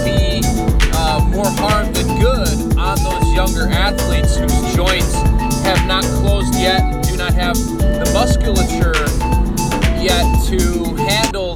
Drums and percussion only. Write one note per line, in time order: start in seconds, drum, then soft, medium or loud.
0.04 djembe tone medium
0.04 high conga medium
0.04 djembe bass medium
0.04 shaker soft
0.17 kick loud
0.17 high conga medium
0.17 shaker medium
0.30 muted conga soft
0.30 shaker soft
0.42 open hi-hat medium
0.42 mid tom medium
0.42 high conga loud
0.42 low conga loud
0.42 djembe bass medium
0.42 shaker loud
0.56 shaker soft
0.68 kick loud
0.68 muted conga medium
0.68 djembe tone loud
0.68 low conga medium
0.68 shaker medium
0.81 clap loud
0.81 shaker soft
0.93 kick medium
0.93 open hi-hat loud
0.93 djembe slap loud
0.93 high conga medium
0.93 low conga loud
0.93 shaker loud
1.07 muted conga soft
1.07 djembe slap medium
1.07 shaker soft
1.19 kick loud
1.19 shaker medium
1.33 shaker soft
1.44 open hi-hat medium
1.44 mid tom medium
1.44 muted conga medium
1.44 high conga medium
1.44 shaker loud
1.57 djembe slap loud
1.57 shaker soft
1.69 kick loud
1.69 clap medium
1.69 low conga medium
1.69 shaker medium
1.83 muted conga soft
1.83 djembe tone medium
1.83 shaker soft
1.95 open hi-hat medium
1.95 djembe slap loud
1.95 shaker loud
2.08 high conga medium
2.08 djembe tone medium
2.08 djembe bass medium
2.08 shaker soft
2.20 kick loud
2.20 high conga medium
2.20 shaker medium
2.34 muted conga soft
2.34 shaker soft
2.45 open hi-hat medium
2.45 mid tom medium
2.45 high conga loud
2.45 low conga loud
2.45 djembe bass loud
2.45 shaker loud
2.60 shaker soft
2.71 kick loud
2.71 muted conga medium
2.71 high conga medium
2.71 shaker soft
2.85 mid tom medium
2.85 shaker soft
2.96 kick medium
2.96 open hi-hat medium
2.96 mid tom medium
2.96 high conga medium
2.96 low conga medium
2.96 shaker loud
3.10 muted conga soft
3.10 djembe slap medium
3.10 shaker soft
3.22 kick loud
3.22 shaker medium
3.35 djembe tone medium
3.35 high conga medium
3.35 low conga medium
3.35 shaker soft
3.46 open hi-hat medium
3.46 muted conga soft
3.46 shaker loud
3.61 shaker soft
3.73 kick loud
3.73 low conga medium
3.73 shaker medium
3.86 muted conga medium
3.86 djembe tone medium
3.86 shaker soft
3.98 open hi-hat medium
3.98 djembe slap loud
3.98 shaker medium
4.11 djembe tone medium
4.11 high conga medium
4.11 djembe bass medium
4.11 shaker soft
4.24 kick loud
4.24 high conga medium
4.24 shaker medium
4.37 muted conga soft
4.37 shaker soft
4.48 open hi-hat medium
4.48 mid tom medium
4.48 high conga loud
4.48 djembe bass medium
4.48 low conga loud
4.48 shaker medium
4.62 shaker soft
4.73 kick loud
4.73 muted conga medium
4.73 djembe tone medium
4.73 low conga medium
4.73 shaker medium
4.88 clap loud
4.88 shaker soft
5.00 kick medium
5.00 open hi-hat medium
5.00 djembe slap loud
5.00 high conga medium
5.00 low conga medium
5.00 shaker medium
5.13 djembe slap medium
5.13 muted conga soft
5.13 shaker soft
5.25 kick loud
5.25 shaker medium
5.39 shaker soft
5.51 open hi-hat medium
5.51 mid tom medium
5.51 muted conga soft
5.51 high conga medium
5.51 shaker medium
5.65 djembe slap loud
5.65 shaker soft
5.76 kick loud
5.76 clap medium
5.76 low conga medium
5.76 shaker medium
5.90 muted conga medium
5.90 djembe tone medium
5.90 shaker soft
6.02 open hi-hat medium
6.02 djembe slap loud
6.02 shaker medium
6.15 high conga medium
6.15 djembe tone medium
6.15 djembe bass medium
6.15 shaker soft
6.27 kick loud
6.27 high conga medium
6.27 shaker medium
6.41 muted conga soft
6.41 shaker soft
6.52 open hi-hat medium
6.52 high conga medium
6.52 low conga loud
6.52 djembe bass loud
6.52 shaker medium
6.66 shaker soft
6.78 kick loud
6.78 muted conga medium
6.78 high conga medium
6.78 shaker soft
6.92 mid tom loud
6.92 shaker soft
7.03 kick medium
7.03 open hi-hat medium
7.03 mid tom medium
7.03 high conga medium
7.03 low conga medium
7.03 shaker loud
7.17 muted conga soft
7.17 shaker soft
7.29 kick loud
7.29 shaker soft
7.41 high conga medium
7.41 djembe tone medium
7.41 low conga medium
7.41 shaker soft
7.54 open hi-hat medium
7.54 muted conga medium
7.54 shaker medium
7.68 shaker soft
7.79 kick loud
7.79 low conga loud
7.79 shaker medium
7.92 muted conga medium
7.92 djembe tone medium
7.92 shaker soft
8.05 open hi-hat medium
8.05 djembe slap medium
8.05 shaker medium
8.18 high conga medium
8.18 djembe tone medium
8.18 djembe bass medium
8.18 shaker soft
8.30 kick loud
8.30 high conga medium
8.30 shaker medium
8.44 muted conga soft
8.44 shaker soft
8.55 open hi-hat medium
8.55 mid tom medium
8.55 high conga medium
8.55 low conga medium
8.55 djembe bass medium
8.55 shaker medium
8.69 shaker soft
8.81 kick loud
8.81 muted conga medium
8.81 djembe tone medium
8.81 low conga medium
8.81 shaker medium
8.95 clap medium
8.95 shaker soft
9.06 kick medium
9.06 open hi-hat medium
9.06 djembe slap loud
9.06 high conga medium
9.06 low conga medium
9.06 shaker medium
9.20 muted conga soft
9.20 djembe slap medium
9.20 shaker soft
9.32 kick loud
9.32 shaker medium
9.45 shaker soft
9.57 open hi-hat medium
9.57 mid tom loud
9.57 muted conga medium
9.57 high conga medium
9.57 shaker medium
9.71 djembe slap loud
9.71 shaker soft
9.83 kick loud
9.83 clap medium
9.83 low conga loud
9.83 shaker soft
9.97 muted conga soft
9.97 djembe tone medium
9.97 shaker soft
10.09 open hi-hat medium
10.09 djembe slap loud
10.09 shaker medium
10.22 djembe tone medium
10.22 high conga medium
10.22 djembe bass loud
10.22 shaker soft
10.33 kick loud
10.33 high conga medium
10.33 shaker medium
10.48 muted conga soft
10.48 shaker soft
10.58 open hi-hat medium
10.58 high conga loud
10.58 djembe bass loud
10.58 low conga loud
10.58 shaker medium
10.73 shaker soft
10.85 high tom medium
10.85 muted conga medium
10.85 high conga medium
10.85 shaker soft
10.97 mid tom loud
10.97 high tom medium
10.97 shaker soft
11.10 open hi-hat loud
11.10 mid tom loud
11.10 high conga medium
11.10 low conga loud
11.10 shaker medium
11.23 snare medium
11.23 muted conga soft
11.23 djembe slap medium
11.23 shaker soft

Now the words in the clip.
be uh, more harm than good on those younger athletes whose joints have not closed yet and do not have the musculature yet to handle